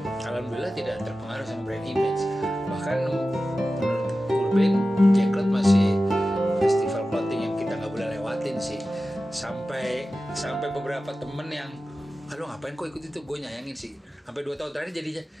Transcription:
\new Staff \with { instrumentName = "Nylon-string guitar" } { \time 2/4 \key d \minor \tempo 4 = 60 << { a'4 r4 | g'8 a'4 bes'16 d''16 | c''8 bes'4. | g'8 a'8 g'8 e'8 |
d'4 r4 | <d f' a' d'' f''>2~ | <d f' a' d'' f''>2 | } \\ { a,16 d'16 f'16 f16 a,16 cis'16 e'16 e16 | d16 d'16 f'16 f16 c16 e'16 e16 c'16 | bes,16 d'16 g'16 g16 bes16 g16 g'16 g16 | g,16 d'16 f'16 f16 a,16 cis'16 e16 a16 |
d16 a16 f16 a16 f16 a16 f16 a16 | r2 | r2 | } >> }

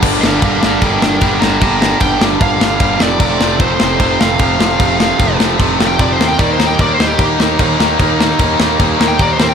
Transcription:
<<
  \new Staff \with { instrumentName = "Lead electric guitar" } { \time 4/4 \key g \minor \tempo 4 = 151 r8 <d'' f''>8 <d'' f''>8 <d'' f''>8 <bes' g''>8 <bes' g''>8 <bes' g''>8 <g'' bes''>8 | <g'' bes''>8 <g'' bes''>8 g''8 r8 f''4. d''8~ | d''4 c''4. f''4.~ | f''4. r8 \tuplet 3/2 { r4 g''8 d''8 c''8 g''8 } |
\tuplet 3/2 { d''8 c''8 g''8 d''8 c''8 g'8 } r2 | r2 \tuplet 3/2 { r4 g''8 d''8 c''8 g''8 } | }
  \new Staff \with { instrumentName = "Overdriven electric guitar" } { \clef bass \time 4/4 \key g \minor <g, d g bes d'>8 <g, d g bes d'>8 <g, d g bes d'>8 <g, d g bes d'>8 <g, d g bes d'>8 <g, d g bes d'>8 <g, d g bes d'>8 <g, d g bes d'>8 | <g, d g bes d'>8 <g, d g bes d'>8 <g, d g bes d'>8 <g, d g bes d'>8 <g, d g bes d'>8 <g, d g bes d'>8 <g, d g bes d'>8 <f, c f a c'>8 | <f, c f a c'>8 <f, c f a c'>8 <f, c f a c'>8 <f, c f a c'>8 <f, c f a c'>8 <f, c f a c'>8 <f, c f a c'>8 <f, c f a c'>8 | <f, c f a c'>8 <f, c f a c'>8 <f, c f a c'>8 <f, c f a c'>8 <f, c f a c'>8 <f, c f a c'>8 <f, c f a c'>8 <f, c f a c'>8 |
<ees g bes ees'>8 <ees g bes ees'>8 <ees g bes ees'>8 <ees g bes ees'>8 <ees g bes ees'>8 <ees g bes ees'>8 <ees g bes ees'>8 <ees g bes ees'>8 | <ees g bes ees'>8 <ees g bes ees'>8 <ees g bes ees'>8 <ees g bes ees'>8 <ees g bes ees'>8 <ees g bes ees'>8 <ees g bes ees'>8 <ees g c' ees'>8 | }
  \new Staff \with { instrumentName = "Overdriven electric guitar" } { \clef bass \time 4/4 \key g \minor <g, d g>8 <g, d g>8 <g, d g>8 <g, d g>8 <g, d g>8 <g, d g>8 <g, d g>8 <g, d g>8 | <g, d g>8 <g, d g>8 <g, d g>8 <g, d g>8 <g, d g>8 <g, d g>8 <g, d g>8 <f, c f>8 | <f, c f>8 <f, c f>8 <f, c f>8 <f, c f>8 <f, c f>8 <f, c f>8 <f, c f>8 <f, c f>8 | <f, c f>8 <f, c f>8 <f, c f>8 <f, c f>8 <f, c f>8 <f, c f>8 <f, c f>8 <f, c f>8 |
<ees bes ees'>8 <ees bes ees'>8 <ees bes ees'>8 <ees bes ees'>8 <ees bes ees'>8 <ees bes ees'>8 <ees bes ees'>8 <ees bes ees'>8 | <ees bes ees'>8 <ees bes ees'>8 <ees bes ees'>8 <ees bes ees'>8 <ees bes ees'>8 <ees bes ees'>8 <ees bes ees'>8 <c g c'>8 | }
  \new Staff \with { instrumentName = "Picked electric bass" } { \clef bass \time 4/4 \key g \minor g,,8 g,,8 g,,8 g,,8 g,,8 g,,8 g,,8 g,,8 | g,,4 g,,8 g,,8 g,,8 g,,8 g,,8 f,,8 | f,,8 f,,8 f,,8 f,,8 f,,8 f,,8 f,,8 f,,8 | f,,4 f,,8 f,,8 f,,8 f,,8 f,,8 ees,8 |
ees,8 ees,8 ees,8 ees,8 ees,8 ees,8 ees,8 ees,8 | ees,4 ees,8 ees,8 ees,8 ees,8 ees,8 ees,8 | }
  \new DrumStaff \with { instrumentName = "Drums" } \drummode { \time 4/4 <cymc bd>8 sn8 <cymc bd>8 sn8 <cymc bd>8 sn8 <cymc bd>8 sn8 | <cymc bd>8 sn8 <cymc bd>8 sn8 <cymc bd>8 sn8 <cymc bd>8 sn8 | <cymc bd>8 sn8 <cymc bd>8 sn8 <cymc bd>8 sn8 <cymc bd>8 sn8 | <cymc bd>8 sn8 <cymc bd>8 sn8 <cymc bd>8 sn8 <cymc bd>8 sn8 |
<cymc bd>8 sn8 <cymc bd>8 sn8 <cymc bd>8 sn8 <cymc bd>8 sn8 | <cymc bd>8 sn8 <cymc bd>8 sn8 <cymc bd>8 sn8 <cymc bd>8 sn8 | }
>>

